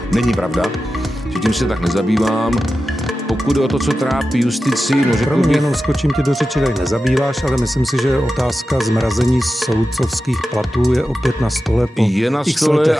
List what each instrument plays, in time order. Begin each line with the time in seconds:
Already playing: ambient pad B2 D#3 F#3 C#4 F#4, synth keys D#4
0.03 sub bass F#1, synth pluck C#4
0.13 synth pluck D#4, closed hi-hat, high woodblock
0.18 synth keys F#4, high woodblock
0.23 sub bass B1, synth pluck F#4, closed hi-hat, high woodblock
0.28 high woodblock
0.33 synth pluck B3, kick, closed hi-hat
0.42 synth pluck C#4, synth keys D#4
0.54 sub bass B1, synth pluck D#4, closed hi-hat, high woodblock
0.64 synth pluck F#4, cross-stick, closed hi-hat
0.74 synth pluck B3, kick
0.84 sub bass F#1, synth pluck B4
0.95 sub bass B1, synth pluck D#4, high woodblock
1.05 sub bass F#1, synth pluck B3, kick, closed hi-hat
1.15 synth pluck C#4
1.25 sub bass B1, synth pluck D#4
1.35 synth pluck F#4, closed hi-hat, high woodblock
1.42 kick, cross-stick, closed hi-hat
1.46 synth pluck B3, closed hi-hat
1.49 closed hi-hat
1.56 sub bass B1, synth pluck C#4, closed hi-hat
1.64 synth pluck D#4, synth keys F#4
1.76 sub bass F#1, synth pluck F#4, high woodblock
1.83 sub bass D2, ambient pad D3 F3 A3 C4 F4, synth pluck A3, synth keys F4, kick, closed hi-hat, high woodblock
1.90 high woodblock
1.97 synth pluck A4, closed hi-hat
2.07 synth pluck D4
2.17 sub bass D2, synth pluck A3, kick, closed hi-hat, high woodblock
2.20 closed hi-hat
2.22 closed hi-hat
2.25 synth keys D4, cross-stick, closed hi-hat
2.27 synth pluck C4, closed hi-hat
2.38 synth pluck D4
2.46 sub bass A1, synth keys C4, synth pluck F4
2.53 closed hi-hat, high woodblock
2.58 sub bass D2, synth pluck A3, kick
2.61 kick
2.65 kick
2.68 synth pluck C4, kick, closed hi-hat
2.71 kick
2.75 synth pluck D4, kick
2.88 sub bass D2, synth pluck F4, high woodblock
2.99 synth pluck A3, kick, closed hi-hat
3.01 kick
3.04 kick
3.06 synth pluck A4, kick, cross-stick, closed hi-hat
3.19 synth pluck D4, closed hi-hat
3.29 sub bass A1, synth pluck A3, kick
3.40 synth pluck C4, closed hi-hat, high woodblock
3.48 sub bass D2, synth keys D4, synth pluck D4, closed hi-hat
3.55 closed hi-hat
3.60 synth pluck F4
3.70 synth pluck A3, kick
3.80 sub bass D2, synth pluck C4, closed hi-hat, high woodblock
3.91 synth pluck D4, cross-stick, closed hi-hat
4.01 synth pluck F4, closed hi-hat
4.11 sub bass A1, synth pluck A3, kick
4.21 sub bass D2, synth pluck A4, closed hi-hat, high woodblock
4.30 synth keys C4, synth pluck D4, closed hi-hat
4.42 synth pluck A3, closed hi-hat
4.52 synth pluck A3
4.62 synth pluck D4, closed hi-hat, high woodblock
4.65 closed hi-hat, high woodblock
4.67 closed hi-hat, high woodblock
4.70 cross-stick, closed hi-hat
4.72 synth pluck F4, closed hi-hat, high tom, high woodblock
4.76 high woodblock
4.79 synth pluck F4, closed hi-hat, high woodblock
4.85 closed hi-hat
4.88 closed hi-hat
4.90 synth pluck F4, synth keys A4, snare, closed hi-hat
5.03 synth pluck A3, closed hi-hat, mid tom, high woodblock
5.12 sub bass C2, synth texture A#4 A#5, synth keys C5, kick, closed hi-hat
5.23 kick, closed hi-hat
5.32 synth keys D5
5.44 sub bass C2, closed hi-hat, high woodblock
5.54 cross-stick, closed hi-hat
5.73 sub bass G1, synth keys D#5, kick
5.79 closed hi-hat
5.84 sub bass C2, high woodblock
5.95 kick, closed hi-hat
6.10 synth keys F5, high woodblock
6.15 sub bass C2
6.25 closed hi-hat
6.35 closed hi-hat
6.40 cross-stick
6.55 sub bass G1, synth keys D#5
6.66 closed hi-hat, high woodblock
6.76 sub bass C2, kick, closed hi-hat
6.86 kick, closed hi-hat
6.95 synth keys C5
7.07 sub bass C2, closed hi-hat, high woodblock
7.17 cross-stick, closed hi-hat
7.37 sub bass G1, kick
7.48 sub bass C2, closed hi-hat, high woodblock
7.58 sub bass G1, closed hi-hat
7.78 sub bass C2
7.88 closed hi-hat, high woodblock
7.99 cross-stick, closed hi-hat
8.09 sub bass C2, synth keys C5
8.17 synth keys A#4
8.29 sub bass G1, closed hi-hat, high woodblock
8.39 sub bass D#2, kick, closed hi-hat
8.50 kick, closed hi-hat
8.70 sub bass D#2, closed hi-hat, high woodblock
8.80 cross-stick, closed hi-hat
9.01 sub bass A#1, kick
9.11 sub bass D#2, closed hi-hat, high woodblock
9.14 closed hi-hat
9.18 kick, closed hi-hat
9.21 closed hi-hat
9.25 closed hi-hat
9.28 closed hi-hat
9.42 sub bass D#2, high woodblock
9.52 closed hi-hat
9.62 cross-stick, closed hi-hat
9.72 kick
9.82 sub bass A#1
9.93 closed hi-hat
9.98 high woodblock
10.03 sub bass D#2, kick, closed hi-hat
10.13 kick, closed hi-hat
10.33 sub bass D#2, closed hi-hat, high woodblock
10.36 high woodblock
10.38 high woodblock
10.41 cross-stick, closed hi-hat, high woodblock
10.54 closed hi-hat
10.64 sub bass A#1, kick
10.74 sub bass D#2, high woodblock
10.84 closed hi-hat
10.95 closed hi-hat
11.05 sub bass D#1
11.15 sub bass A#1, closed hi-hat, high woodblock
11.25 cross-stick, closed hi-hat
11.35 sub bass A#1
11.56 closed hi-hat, high woodblock
11.66 sub bass C2, kick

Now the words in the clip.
není pravda. Že tím se tak nezabývám. Pokud je o to, co trápí justici, no řekl Promiň, bych... jenom skočím ti do řeči, tady nezabýváš, ale myslím si, že otázka zmrazení soudcovských platů je opět na stole. Po je na stole, letech.